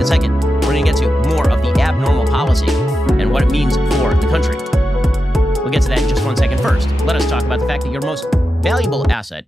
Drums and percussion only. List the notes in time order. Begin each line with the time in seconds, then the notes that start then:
0.11 kick, closed hi-hat
0.21 closed hi-hat
0.42 closed hi-hat
0.62 snare, closed hi-hat
0.83 kick
0.93 closed hi-hat
1.24 closed hi-hat
1.31 closed hi-hat
1.38 closed hi-hat
1.44 kick, closed hi-hat
1.75 kick, closed hi-hat
1.86 closed hi-hat
2.06 kick, closed hi-hat
2.27 closed hi-hat
2.47 kick
2.57 closed hi-hat
2.68 snare
2.88 open hi-hat
3.09 kick, closed hi-hat
3.40 kick, closed hi-hat
3.50 closed hi-hat
3.70 closed hi-hat
3.91 snare, closed hi-hat
4.11 kick
4.22 closed hi-hat
4.53 closed hi-hat
4.59 closed hi-hat
4.66 closed hi-hat
4.73 kick, closed hi-hat
5.04 kick, closed hi-hat
5.14 closed hi-hat
5.35 kick, closed hi-hat
5.55 closed hi-hat
5.76 kick
5.86 cross-stick, closed hi-hat
5.96 snare
6.17 cross-stick, snare, open hi-hat
6.37 kick, closed hi-hat
6.58 closed hi-hat
6.68 kick, closed hi-hat
6.99 closed hi-hat
7.09 closed hi-hat
7.20 snare
7.40 closed hi-hat
7.81 closed hi-hat
8.02 closed hi-hat
8.22 closed hi-hat
8.33 kick, closed hi-hat
8.63 closed hi-hat
8.70 closed hi-hat
8.77 closed hi-hat
8.84 closed hi-hat
9.05 kick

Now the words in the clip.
a second, we're going to get to more of the abnormal policy and what it means for the country. We'll get to that in just one second. First, let us talk about the fact that your most valuable asset